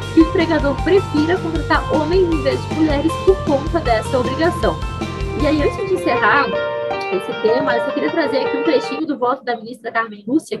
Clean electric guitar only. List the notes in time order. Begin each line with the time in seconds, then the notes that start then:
0.02 A#4
0.20 C5
0.40 A#4
0.79 G4
0.97 A4
1.17 A#4
1.56 A#4
1.75 C5
1.94 A#4
2.32 G4
2.52 A4
2.71 G4
2.90 A4
3.09 C5
3.28 D5
3.47 C5
3.86 A4
4.05 A#4
4.25 C5
4.63 C5
4.82 A4
5.02 G4
5.40 F4
5.59 F4
5.78 G4
5.98 F4
6.17 A#4
6.36 C5
6.55 A#4
6.93 G4
7.13 A4
7.32 A#4
7.70 A#4
7.89 C5
8.08 A#4
8.46 G4
8.65 A4
8.84 G4